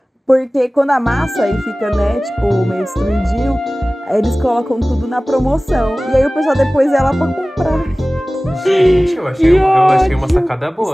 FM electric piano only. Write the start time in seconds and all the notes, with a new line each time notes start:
1.06 C4 D4 F4 A4
1.35 C4 D4 F4 G4
1.92 C4 D4 F4 A4
2.50 C4 D4 F4 A4
2.96 C4 D4 F4 A#4
3.37 C4 D4 F4 A4
3.66 C4 D4 F4 A#4
4.24 C4 D4 F4 A4
4.82 C4 D4 F4 A4
5.26 C4 D4 F4 A4
5.68 C4 D#4 G4 A4
5.97 C4 D#4 G4 C5
6.54 C4 D#4 G4 C5
7.12 C4 D#4 G4 C5
7.57 C4 D#4 G4 A4
7.98 C4 D#4 G4 A4
8.27 C4 D#4 G4 B4
8.34 C5
8.85 C4 D#4 G4 C5
9.43 C4 D#4 G4 C5
9.88 C4 D#4 G4 C5
10.29 C4 D4 F4 A4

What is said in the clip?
porque quando amassa e fica, né, tipo, meio destruidinho, eles colocam tudo na promoção. E aí o pessoal depois ia lá pra comprar. Gente, eu achei, uma, eu achei uma sacada boa.